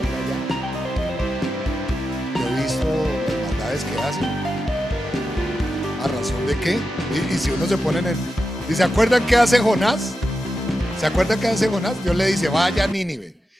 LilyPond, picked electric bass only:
\new Staff \with { instrumentName = "Picked electric bass" } { \clef bass \time 4/4 \key c \major \tempo 4 = 130 c,4 c,4 f,8 c,8 g,8 g,8 | c,4 c,8 c,8 c,4 a,,8 g,,8 | g,,4 g,,4 c,8 g,,8 d,8 d,8 | g,,4 g,,8 g,,8 g,,4 f,,8 b,,8 |
c,16 c,8 c,16 c,16 c,8 r16 c,8 c,16 c,16 c,16 bes,,16 f,16 ees,16 | c,16 c,8 c,16 c,16 c,8 r16 c,8 c,16 c,16 c,16 bes,,16 f,16 ees,16 | c,16 c,8 c,16 c,16 c,8 r16 c,8 c,16 c,16 f,8 c,16 bes,,16 | }